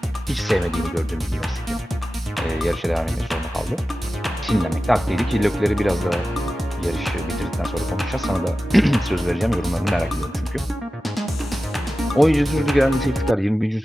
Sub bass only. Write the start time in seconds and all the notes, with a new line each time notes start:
0.27 A#1
0.74 A#1
1.20 A#1
1.44 A#1
1.67 G#1
2.14 A#1
2.61 A#1
3.08 A#1
3.31 A#1
3.55 G#1
4.02 A#1
4.49 A#1
4.95 A#1
5.19 A#1
5.42 G#1
5.89 A#1
6.36 A#1
6.83 A#1
7.06 A#1
7.30 G#1
7.77 A#1
8.24 A#1
8.71 A#1
8.94 A#1
9.17 G#1
9.64 A#1
10.11 A#1
10.58 A#1
11.52 A#1
11.99 A#1
12.46 A#1
12.69 A#1
12.93 G#1